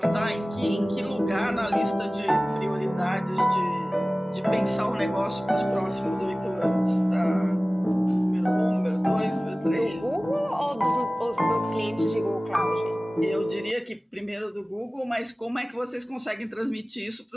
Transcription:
\new Staff \with { instrumentName = "Grand piano" } { \time 4/4 \key e \minor \tempo 4 = 52 << { <b' e''>4. <e'' g''>8 <fis'' a''>4 <fis'' b''>8 <b' d''>8 | <c'' e''>4 <d'' fis''>4 <b' e''>4 r8 <dis'' fis''>8 | <e'' g''>4. <g'' b''>8 <a'' c'''>4 <b'' d'''>8 r8 | } \\ { <e,, e,>8 <g e' b'>8 <g e' b'>8 <g e' b'>8 d,8 <fis fis' b'>8 <fis fis' b'>8 <fis fis'>8 | c,8 <g e' b'>8 c,8 <g e' bes'>8 b,,8 <g e' b'>8 b,,8 <fis dis' b'>8 | g,,8 <e e' b'>8 <e e' b'>8 <e e' b'>8 a,,8 <e e' a'>8 <e e' a'>8 <e e' a'>8 | } >> }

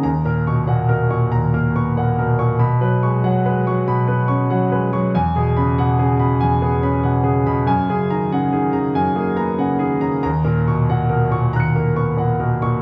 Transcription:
\new Staff \with { instrumentName = "Grand piano" } { \time 4/4 \key dis \phrygian \tempo 4 = 94 << { r1 | r1 | r1 | r1 |
r2 <fis''' cis''''>2 | } \\ { \tuplet 3/2 { <dis, ais''>8 <ais, ais'>8 <b, cis'''>8 <ais, fis''>8 <b, ais'>8 <ais, cis'''>8 <dis, ais''>8 <ais ais'>8 <b cis'''>8 <ais, fis''>8 <b, ais'>8 <ais, cis'''>8 } | \tuplet 3/2 { <b, b''>8 <fis b'>8 <gis cis'''>8 <fis fis''>8 <gis b'>8 <fis cis'''>8 <b, b''>8 <b b'>8 <cis' cis'''>8 <fis fis''>8 <gis b'>8 <fis cis'''>8 } | \tuplet 3/2 { <e, gis''>8 <b, gis'>8 <cis b''>8 <b, fis''>8 <cis gis'>8 <b, b''>8 <e, gis''>8 <b gis'>8 <cis' b''>8 <b, fis''>8 <cis gis'>8 <b, b''>8 } | \tuplet 3/2 { <fis, gis''>8 <cis gis'>8 <dis ais''>8 <cis fis''>8 <dis gis'>8 <cis ais''>8 <fis, gis''>8 <ais gis'>8 <b ais''>8 <cis fis''>8 <dis gis'>8 <cis ais''>8 } |
\tuplet 3/2 { <dis, ais''>8 <ais, ais'>8 <b, cis'''>8 <ais, fis''>8 <b, ais'>8 <ais, cis'''>8 <dis, ais''>8 <ais ais'>8 <b cis'''>8 <ais, fis''>8 <b, ais'>8 <ais, cis'''>8 } | } >> }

